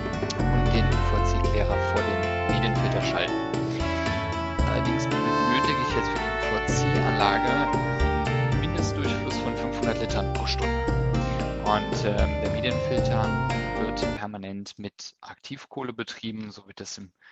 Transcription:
Already playing: A3 D4
0.06 high bongo
0.13 G1 F#4, high conga, low conga, maracas
0.23 high bongo
0.38 F1 D3 A3 D4 F#4, low bongo, high conga, maracas
0.66 A3 D4 F#4 A4, high conga, maracas
0.75 low bongo
0.91 C3 F3 A3 C4 F4 A4 C5, high bongo, maracas
1.18 F3 A3 C4 F4, high conga, maracas
1.44 F3 A3 C4 F4, high bongo, high conga, maracas
1.69 F2 G4 A#4, maracas
1.96 A3 F4 A4, muted nylon-string guitar stroke, high bongo, high conga, maracas
2.23 C4, high bongo, high conga, maracas
2.49 A1 F3 A3 C4 F4, high bongo, low bongo, high conga, maracas
2.75 F3 A3 C4 D#4 E4 F4 G4, high bongo, high conga, maracas
3.01 E3 G3 C#4 E4 F#4, high bongo, maracas
3.27 G3 C#4 E4 A4, high conga, maracas
3.53 E3 G3 C#4 E4, high bongo, high conga, maracas
3.80 E2 C#4 E4, high conga, maracas
4.06 A3, muted nylon-string guitar stroke, high bongo, high conga, low conga, maracas
4.32 E4, high bongo, high conga, maracas
4.58 D2 E3 G3 C#4 E4, high bongo, low bongo, high conga, maracas
4.84 G3 C#4 E4 A4, high bongo, high conga, maracas
5.10 D3 A3 D4 F#4 A4 C5, high bongo, high conga, maracas
5.37 A3 D4 F#4, high conga, maracas
5.63 D3 A3 D4 F#4, high bongo, high conga, maracas
5.89 A1 G4 A#4, maracas
6.16 A3 F#4 A4, muted nylon-string guitar stroke, high bongo, high conga, maracas
6.42 D4, high bongo, high conga, maracas
6.68 G1 D3 A3 D4 F#4 A4, high bongo, low bongo, high conga, maracas
6.94 A3 D4 F#4 G4, high bongo, high conga, maracas
7.20 D3 G3 A#3 D4 G4 A#4, high bongo, maracas
7.47 G3 A#3 D4 G4 A#4, high conga, maracas
7.66 A4 C5
7.73 G3 A#3 D4 G4 A#4, high bongo, high conga, maracas
7.99 D2 G4, high conga, maracas
8.24 A#3 D4 A4, muted nylon-string guitar stroke, high bongo, high conga, maracas
8.51 A1 D4 G4, high bongo, low conga, maracas
8.78 G1 G3 A#3 D4 G4, high bongo, low bongo, low conga, maracas
9.04 G3 A#3 D4 G4 A#4, high bongo, low conga, maracas
9.30 D3 F3 A#3 D4 G4, high bongo, high conga, maracas
9.56 F3 A#3 D4 G4, high conga, maracas
9.82 F3 A#3 D4 G4, high bongo, high conga, maracas
10.09 C2 G4, maracas
10.35 muted nylon-string guitar stroke, high bongo, high conga, maracas
10.62 A#3, high bongo, high conga, maracas
10.87 A1 D#3 A#3 C4 G4, high bongo, low bongo, high conga, maracas
11.13 D#3 A#3 C4 G4, high bongo, high conga, maracas
11.39 D#3 G3 C4 G4, high bongo, high conga, maracas
11.66 G3 C4 G4 A4, high conga, maracas
11.92 D#3 G3 C4 G4, high bongo, high conga, maracas
12.18 D2 D4, high conga, maracas
12.45 muted nylon-string guitar stroke, high bongo, high conga, low conga, maracas
12.71 C4, high bongo, high conga, low conga, maracas
12.97 G1 D3 A3 C4 F#4, high bongo, low bongo, high conga, maracas
13.23 A3 C4 F#4 A#4, high bongo, high conga, maracas
13.49 D3 F3 A#3 D4 G4, high bongo, high conga, maracas
13.75 F3 A#3 D4 G4, high conga, maracas
14.02 F3 A#3 D4 G4, high bongo, high conga, maracas

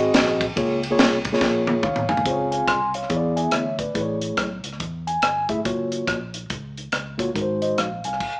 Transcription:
Already playing: G#2 C4 F#4 G#4 D#5
0.14 A#1, kick, snare, ride
0.41 kick, ride
0.56 C#2 C#3 A#3 F4 G#4 C#5, kick, ride
0.83 ride
0.90 A#3 F4 G#4 C#5
0.99 C2, snare, ride
1.25 kick, ride
1.32 A#3 F4 G#4 C#5, snare
1.41 A#1, kick, snare
1.67 high tom
1.83 D#2 C#5 F5, kick, mid tom
1.96 mid tom
2.09 D2 F5 G#5, floor tom
2.17 floor tom
2.25 C#2 C#3 C4 F4 G#4 C5, kick, closed hi-hat
2.32 C#5
2.52 F5 G#5, closed hi-hat
2.67 C2 G#5 C6, kick, cross-stick, closed hi-hat
2.94 C#5 F5, closed hi-hat
3.03 cross-stick
3.09 E2 E3 B3 E4 G#4 C#5, kick, closed hi-hat
3.16 D5
3.37 E5 G#5, closed hi-hat
3.51 D2 C#5 E5, cross-stick, closed hi-hat
3.79 B4 D5, kick, closed hi-hat
3.94 A1 A2 A3 E4 G#4 B4, kick, closed hi-hat
4.01 C#5
4.21 closed hi-hat
4.37 B1, kick, cross-stick, closed hi-hat
4.64 C#2, closed hi-hat
4.73 cross-stick
4.80 E2, kick, closed hi-hat
5.07 G#5, closed hi-hat
5.22 G1 G#5, cross-stick, closed hi-hat
5.49 A3 E4 G#4 E5, kick, closed hi-hat
5.64 F#1 A#3 F4 F#4 C#5, kick, closed hi-hat
5.92 closed hi-hat
6.08 A#1, kick, cross-stick, closed hi-hat
6.34 closed hi-hat
6.50 C#2, kick, closed hi-hat
6.77 closed hi-hat
6.92 C#2, cross-stick, closed hi-hat
7.18 A#3 F4 F#4 C#5, kick, closed hi-hat
7.34 G#1 G#2 G#3 D#4 F#4 A#4, kick, closed hi-hat
7.42 C5
7.62 C5 D#5, closed hi-hat
7.78 A#1 F5, cross-stick, closed hi-hat
8.04 C2 F5 G#5, closed hi-hat
8.13 cross-stick
8.20 kick, crash

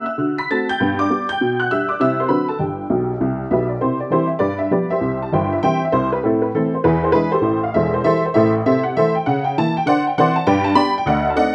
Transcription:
0.06 E5 E6
0.18 D3 F#4
0.38 B5 B6
0.50 A3 C4 F#4 A5 A6
0.69 G5 G6
0.80 G2 B3
0.99 D5 D6
1.10 G3 B3 G4
1.29 G5 G6
1.41 B2
1.60 F#5 F#6
1.71 G3 D4 G4 E5 E6
1.89 D5 D6
1.99 C3 G3 C4 E4 G4 E5 E6
2.20 C5 C6
2.29 D3 F#3 C4 D4 F#4 B4 B5
2.48 A4 A5
2.59 G1 G2 G4 G5
2.90 B1 B2
3.20 C2 C3
3.51 B1 B2 G4 B4 E5
3.69 D5
3.81 C3 E4 G4 C5
4.00 D5
4.10 E3 G3 C4 E4 G4 C5
4.27 E5
4.39 G2 G4 B4 D5
4.59 E5
4.71 F3 G3 B3 G4 B4 D5
4.90 G4 C5 E5
5.01 C2 C3
5.22 A5
5.32 G1 G2 C5 E5 G5
5.52 E5
5.63 E3 G3 C4 C5 E5 G5
5.85 E5
5.92 C2 C3 E4 G4 C5
6.12 B4
6.23 A2 C4 E4 A4
6.42 B4
6.54 E3 A3 C4 E4 A4
6.74 C5
6.84 E2 E4 G#4 B4
7.04 C5
7.12 E3 G#3 D4 E4 G#4 B4
7.32 G4 A4 C5
7.41 A1 A2
7.63 F5
7.74 E1 E2 A4 C5 E5
7.94 C5
8.04 E3 G3 E4 A4 C5 E5
8.26 C5
8.34 A1 A2 A4 C5 E5
8.66 C3 A4 C5 E5
8.83 F#5
8.97 E3 A3 E4 A4 C5 E5
9.15 G5
9.26 C#3 F#5
9.44 G5
9.58 E3 A#3 E4 A5
9.77 G5
9.86 D3 C5 D5 F#5
10.07 G5
10.18 E3 C4 E4 C5 D5 F#5
10.36 A5
10.47 G2 B4 D5 G5
10.64 A5
10.75 G3 B3 D4 D5 G5 B5
10.98 G5
11.06 D2 D5 D#5 F#5
11.30 A5
11.36 A3 C4 D#4 D5 D#5 F#5

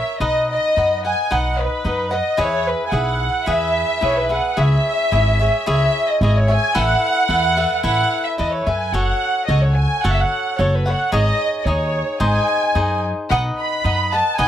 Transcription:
Already playing: A#4 C#5 E5
0.20 B1 D#4 B4 D#5 F#5
0.50 D#5
0.76 F#2 D#4 B4 D#5 F#5
1.05 B4 D#5 F#5 G#5
1.31 B1 D#4 B4 D#5 F#5
1.60 B4
1.84 F#2 D#4 B4 D#5 F#5
2.11 B4 D#5 F#5
2.37 E2 E4 G#4 B4 C#5 E5
2.66 B4
2.85 G#5
2.91 B1 E4 G#4 B4 E5 F#5
3.46 E2 E4 G#4 B4 E5
4.01 B1 E4 G#4 B4 C#5 E5
4.18 B4
4.29 G#4 B4 E5 F#5
4.57 C#2 E4 G#4 C#5 E5
5.12 G#1 E4 G#4 C#5 E5
5.39 G#4 C#5 E5
5.66 C#2 E4 G#4 C#5 E5
5.70 E5
6.09 D#5
6.21 G#1 E4 G#4 C#5 D#5 E5
6.37 C#5
6.48 G#4 C#5 E5 G#5
6.75 A1 E4 A4 B4 E5 F#5
7.29 E2 E4 A4 B4 E5
7.57 A4 B4 E5
7.83 A1 E4 A4 B4 E5 F#5
8.25 E5
8.38 E2 E4 A4 B4 D#5 E5
8.52 C#5
8.67 F#2 A4 B4 E5 G#5
8.93 F#1 F#4 A4 C#5 F#5
9.46 C#2 F#4 A4 C#5 D#5 F#5
9.62 C#5
9.74 G#5
10.03 F#1 F#4 A4 C#5 F#5
10.12 E5
10.20 F#5
10.59 F#1 F#4 A4 C#5 F#5
10.75 B4
10.86 A4 C#5 F#5
11.12 G#1 D#4 G#4 C#5 D#5
11.60 D#5
11.65 D#2 D#4 G#4 C#5 D#5
12.20 G#1 D#4 G#4 C5 D#5 G#5
12.75 F#2 D#4 G#4 C5 D#5
13.30 B1 D#4 B4 D#5 F#5
13.59 B5
13.84 F#2 D#4 B4 D#5 F#5
14.12 B4 D#5 F#5 A5
14.38 B1 D#4 B4 D#5 F#5 G#5

